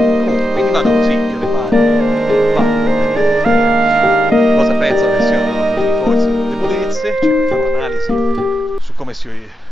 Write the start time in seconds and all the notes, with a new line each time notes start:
Already playing: G3 A#3 D#4 C5 D#5
0.28 C5
0.56 G4 C5
0.85 A#3 D#5
1.43 G4
1.71 D#3 G#3 A#3 D4 A#4 D5
2.01 C5
2.29 G#4
2.58 A#3 A#4
2.87 C5
3.16 G#4 D5
3.45 A#3 F5
4.03 G4
4.31 G3 A#3 D#4 A#4 D#5
4.89 G4 D5
5.19 A#3
5.47 D#5
5.77 G4
6.06 A#3
6.64 G4
6.94 C5
7.22 D#4
7.51 G4
7.81 A#4
8.09 A#3 G4
8.38 G4
8.68 G4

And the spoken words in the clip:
Comunque, quindi vado così, io ne parlo, parlo delle, di cosa pensano che siano i loro punti di forza le loro debolezze, cerco di fare un'analisi su come si,